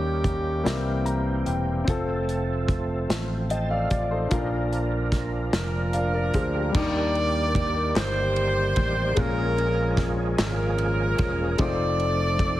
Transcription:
Already playing: D#2 D#3 G3 A#3 C#4 D#4 G4 A#4
0.24 kick, closed hi-hat
0.64 C2 C3 E3 G3 A#3 C4 E4 G4 A#4, snare, closed hi-hat
1.05 A#5, closed hi-hat
1.46 E1 G5, closed hi-hat
1.84 F1 F3 C4 F4 G#4, kick, closed hi-hat
1.89 A3 A4
1.94 A4
2.29 closed hi-hat
2.68 kick, closed hi-hat
3.10 A1, snare, closed hi-hat
3.50 C5 D#5 G5 A5, closed hi-hat
3.70 A4 D5 F5
3.90 A1 F4 D5, kick, closed hi-hat
4.11 D#4 A4 C5
4.29 A#1 A#2 A#3 D4 F4 A#4, kick, closed hi-hat
4.33 F3 A#4
4.73 closed hi-hat
5.12 kick, snare, closed hi-hat
5.53 F1 D4 F4 A#4, snare, closed hi-hat
5.93 D5 F5, closed hi-hat
6.14 A#4 D5
6.34 D2 G#4 C5, kick, closed hi-hat
6.54 G4 A#4
6.71 D#2 D#3 G3 A#3 D4 D5, kick, crash
6.75 D#3 G3 A#3 D#4 G4 A#4 D5
7.15 ride
7.55 kick, ride
7.95 G1 G4 C5, snare, clap, ride
8.36 ride
8.76 A1, kick, ride
9.14 A#1 A#2 F3 G#3 A#3 C#4 G#4, kick, ride
9.18 C#4 F4 G#4 A#4
9.26 A#4
9.58 ride
9.97 kick, snare, ride
10.38 G#1 C#4 F4 A#4, snare, clap, ride
10.78 ride
11.18 E1, kick, ride
11.57 F1 F3 G#3 A3 C4 D#4 A4 D5, kick, ride
11.61 A3 F4 C5
12.00 ride
12.39 kick, ride

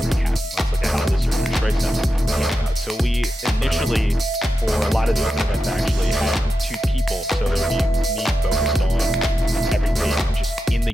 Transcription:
Already playing: E5
0.02 E1, closed hi-hat, tambourine
0.11 kick, closed hi-hat, tambourine
0.26 closed hi-hat, tambourine
0.36 open hi-hat, tambourine
0.51 tambourine
0.59 kick, clap, closed hi-hat, tambourine
0.74 closed hi-hat, tambourine
0.84 D2, open hi-hat, tambourine
0.98 finger snap, closed hi-hat, tambourine
1.07 G1, kick, closed hi-hat, tambourine
1.22 E1, closed hi-hat, tambourine
1.31 open hi-hat, tambourine
1.46 E1, finger snap, tambourine
1.55 kick, clap, closed hi-hat, tambourine
1.70 E1, closed hi-hat, tambourine
1.79 open hi-hat, tambourine
1.94 closed hi-hat, tambourine
2.03 E1, kick, closed hi-hat, tambourine
2.18 closed hi-hat, tambourine
2.27 D2, open hi-hat, tambourine
2.43 tambourine
2.51 kick, clap, closed hi-hat, tambourine
2.66 closed hi-hat, tambourine
2.75 open hi-hat, tambourine
2.90 finger snap, closed hi-hat, tambourine
2.99 kick, closed hi-hat, tambourine
3.14 closed hi-hat, tambourine
3.24 finger snap, open hi-hat, tambourine
3.39 tambourine
3.47 kick, clap, closed hi-hat, tambourine
3.62 E2, closed hi-hat, tambourine
3.72 open hi-hat, tambourine
3.86 E1, closed hi-hat, tambourine
3.95 kick, closed hi-hat, tambourine
4.10 closed hi-hat, tambourine
4.20 open hi-hat, tambourine
4.34 closed hi-hat, tambourine
4.43 kick, clap, closed hi-hat, tambourine
4.58 closed hi-hat, tambourine
4.67 D2, open hi-hat, tambourine
4.82 finger snap, closed hi-hat, tambourine
4.92 E1, kick, closed hi-hat, tambourine
5.06 closed hi-hat, tambourine
5.15 D2, open hi-hat, tambourine
5.30 finger snap, closed hi-hat, tambourine
5.39 kick, clap, closed hi-hat, tambourine
5.54 F1, kick, closed hi-hat, tambourine
5.64 open hi-hat, tambourine
5.78 E1, closed hi-hat, tambourine
5.88 E1, kick, closed hi-hat, tambourine, crash
6.02 closed hi-hat, tambourine
6.11 D2, open hi-hat, tambourine
6.27 tambourine
6.35 kick, clap, closed hi-hat
6.50 closed hi-hat, tambourine
6.60 open hi-hat, tambourine
6.74 finger snap, closed hi-hat, tambourine
6.83 kick, closed hi-hat, tambourine
6.98 closed hi-hat, tambourine
7.08 finger snap, open hi-hat, tambourine
7.23 tambourine
7.31 B4, kick, clap, closed hi-hat, tambourine
7.46 E2, closed hi-hat, tambourine
7.55 open hi-hat, tambourine
7.70 E1 E5, closed hi-hat, tambourine
7.79 E5, kick, closed hi-hat, tambourine
7.94 closed hi-hat, tambourine
8.04 open hi-hat, tambourine
8.18 D5, tambourine
8.27 kick, clap, closed hi-hat, tambourine
8.42 closed hi-hat, tambourine
8.51 D2, open hi-hat, tambourine
8.66 finger snap, closed hi-hat, tambourine
8.75 G1, kick, closed hi-hat, tambourine
8.90 E1, closed hi-hat, tambourine
8.99 D5, open hi-hat, tambourine
9.14 E1, finger snap, closed hi-hat, tambourine
9.23 E5, kick, clap, closed hi-hat, tambourine
9.38 E1, closed hi-hat, tambourine
9.47 open hi-hat, tambourine
9.62 closed hi-hat, tambourine
9.71 E1, kick, closed hi-hat, tambourine
9.86 closed hi-hat, tambourine
9.95 D2, open hi-hat, tambourine
10.11 tambourine
10.19 kick, clap, closed hi-hat, tambourine
10.34 closed hi-hat, tambourine
10.43 open hi-hat, tambourine
10.58 finger snap, closed hi-hat, tambourine
10.67 kick, closed hi-hat, tambourine
10.82 closed hi-hat, tambourine

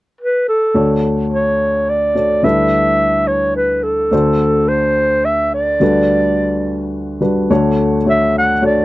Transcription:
0.21 B4
0.48 A4
0.74 D2 D3 A3 D4 F#4 C#5
1.33 C#5
1.89 D5
2.15 A3 D4 F#4 C#5
2.42 D2 D3 G3 D4 E4 B4 E5
3.27 C#5
3.56 B4
3.83 A4
4.11 D2 D3 A3 D4 F#4 C5
4.68 C5
5.25 E5
5.54 D5
5.80 D2 D3 G3 D4 F#4 B4
7.21 G3 D4 F#4 B4
7.50 D2 D3 A3 D4 F#4 C#5
8.06 A3 D4 F#4 C#5 E5
8.38 F#5
8.62 A3 D4 F#4 C#5 D5

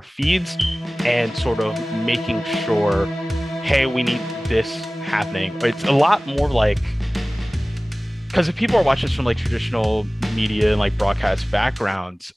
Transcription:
0.22 E3 E4, kick, ride
0.61 kick, ride
0.85 snare
0.99 snare, ride
1.23 snare
1.38 kick, ride
1.61 ride
1.76 ride
2.15 ride
2.53 snare, ride
2.92 kick, ride
3.30 kick, ride
3.68 kick, ride
4.07 snare, ride
4.30 ride
4.45 kick, ride
4.83 ride
5.07 snare
5.22 ride
5.60 ride
5.84 snare
5.99 ride
6.38 A1, kick, ride
6.76 kick, ride
7.00 snare
7.15 snare, ride
7.39 snare
7.53 A1, kick, ride
7.77 ride
7.92 ride
8.30 ride
8.68 E1, snare, ride
9.07 kick, ride
9.46 A1, kick, ride
9.84 kick, ride
10.22 snare, ride
10.46 ride
10.61 A1, kick, ride
11.00 ride
11.24 snare
11.38 ride
11.76 ride

